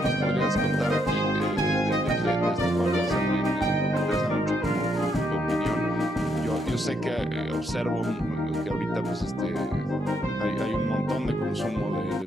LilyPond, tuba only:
\new Staff \with { instrumentName = "Tuba" } { \clef bass \time 6/8 \key ees \major \tempo 4. = 118 g,,4. g,,4. | aes,,4. aes,,4. | bes,,4. f,4. | c,4. g,,4. |
aes,,4. bes,,4. | ees,4. bes,,4. | ees,4. bes,,4. | ees,4. bes,,4. |
ees,4. bes,,4. | c,4. g,,4. | c,4. g,,4. | aes,,4. aes,,4. | }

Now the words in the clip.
nos podrías uh -huh. contar aquí eh, de, de, de, esto, Paula? O sea, me, me, me interesa mucho como tu, tu, opinión. Yo, yo sé que eh, observo que ahorita pues este hay, hay, un montón de consumo de, de